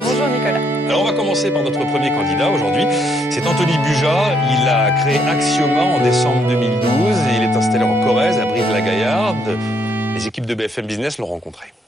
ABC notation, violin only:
X:1
M:4/4
L:1/8
Q:1/4=70
K:D
V:1 name="Violin"
A2 B2 A2 B A- | A2 E2 F2 A B | A2 B2 A2 G2 |]